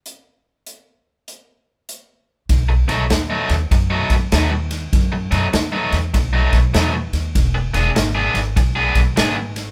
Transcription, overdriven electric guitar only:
X:1
M:4/4
L:1/16
Q:"Swing" 1/4=99
K:Bmix
V:1 name="Overdriven electric guitar"
z16 | z2 [B,,F,A,D] z2 [B,,F,A,D] z3 [B,,F,A,D] z2 [B,,F,A,D] z3 | z2 [B,,F,A,D] z2 [B,,F,A,D] z3 [B,,F,A,D] z2 [B,,F,A,D] z3 | z2 [E,B,=DG] z2 [E,B,DG] z3 [E,B,DG] z2 [E,B,DG] z3 |]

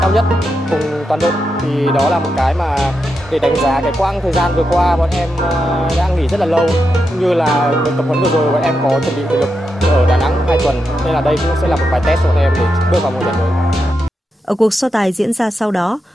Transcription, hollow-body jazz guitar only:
X:1
M:4/4
L:1/8
Q:"Swing" 1/4=153
K:Gmix
V:1 name="Hollow-body jazz guitar"
z [_B,_B] [Cc] [A,A] z4 | z8 | z [B,B] [Cc] [^A,^A] z4 | z8 |
z [^A,^A] [B,B] [A,A] z2 d A- | ^A c2 z ^d _B2 =B- | B z c ^A2 B2 z | z3 [E,_B,^D]2 [B,D]3 |
[F,A,_E^G] z2 [F,A,EG] z4 |]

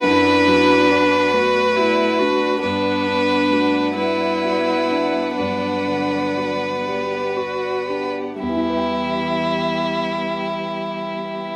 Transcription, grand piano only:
X:1
M:6/8
L:1/8
Q:3/8=42
K:Em
V:1 name="Grand piano"
[F,,D] F, F B F D | G,, D F B F D | G,, D, F B F D | [E,,E,EGBg]6 |]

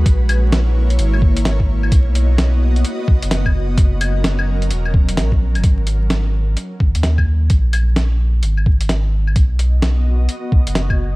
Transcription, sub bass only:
X:1
M:4/4
L:1/16
Q:"Swing 16ths" 1/4=129
K:G#m
V:1 name="Sub bass" clef=bass
A,,,8 G,,,8 | B,,,8 z2 B,,, F,,,4- F,,, | F,,,8 E,,,4 A,,,2 A,,, F,,, | G,,,8 z2 G,,, D,,4- D,, |
A,,,8 G,,,8 | B,,,8 z2 B,,, F,,,4- F,,, |]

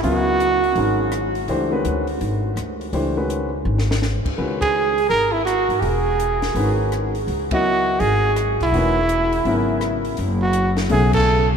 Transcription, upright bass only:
X:1
M:4/4
L:1/8
Q:"Swing" 1/4=166
K:C#dor
V:1 name="Upright bass" clef=bass
C,,4 G,,,4 | C,,2 =D,,2 G,,,2 D,,2 | C,,4 G,,,3 z | C,,4 G,,,3 G,, |
E,,,4 G,,,4 | C,,4 G,,,3 B,,, | E,,,4 G,,,4 | [K:F#m] F,,,4 B,,,4 |]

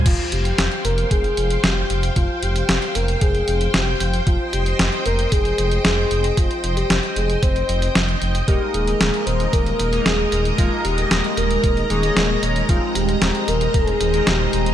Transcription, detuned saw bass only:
X:1
M:4/4
L:1/8
Q:1/4=114
K:Fm
V:1 name="Detuned saw bass" clef=bass
F,,, F,,, F,,, F,,, F,,, F,,, F,,, F,,, | F,,, F,,, F,,, F,,, F,,, F,,, F,,, F,,, | F,,, F,,, F,,, F,,, F,,, F,,, F,,, F,,, | F,,, F,,, F,,, F,,, F,,, F,,, F,,, F,,, |
E,,, E,,, E,,, E,,, E,,, E,,, E,,, E,,, | E,,, E,,, E,,, E,,, E,,, E,,, E,,, E,,, | E,,, E,,, E,,, E,,, E,,, E,,, E,,, E,,, |]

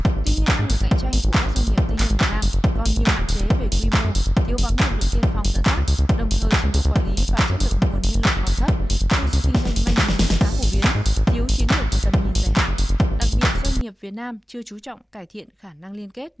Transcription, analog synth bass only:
X:1
M:4/4
L:1/16
Q:1/4=139
K:none
V:1 name="Analog synth bass" clef=bass
z ^G,,, G,,, G,,, z ^G,, G,,, G,,, z G,,, G,,, G,,, z G,,, G,,, G,,, | z ^G,,, G,,, G,,, z ^F,,, F,,, F,,, z G,,, G,,, G,,, z ^D,,, D,,, D,,, | z ^F,,, F,,, F,,, z ^F,, F,,, F,,, z F,,, F,,, F,,, z F,,, F,,, F,,, | z ^F,,, F,,, F,,, z ^C,, C,, C,, z F,,, F,,, F,,, z C,, C,, C,, |
z ^F,,, F,,, F,,, z ^F,, F,,, F,,, z F,,, F,,, F,,, z F,,, F,,, F,,, | z ^F,,, F,,, F,,, z ^C,, C,, C,, z F,,, F,,, F,,, z F,,, F,,, F,,, | z ^G,,, G,,, G,,, z ^G,, G,,, G,,, z G,,, G,,, G,,, z G,,, G,,, G,,, | z ^G,,, G,,, G,,, z ^F,,, F,,, F,,, z G,,, G,,, G,,, z ^D,,, D,,, D,,, |]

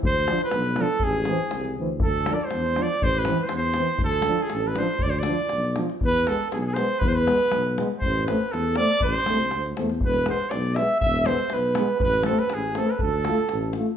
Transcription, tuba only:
X:1
M:2/4
L:1/8
Q:"Swing 16ths" 1/4=120
K:none
V:1 name="Tuba" clef=bass
D,,2 B,,,2 | A,,,2 C,, D,, | D,,2 E,,2 | A,,,2 E,,2 |
D,,2 A,,,2 | D,,2 B,,,2 | E,,2 B,,,2 | E,,2 B,,,2 |
A,,,2 E,,2 | A,,, C,, D,, E,, | E,,,2 B,,,2 | E,,,2 B,,,2 |
A,,,2 A,,,2 | D,,2 A,,,2 |]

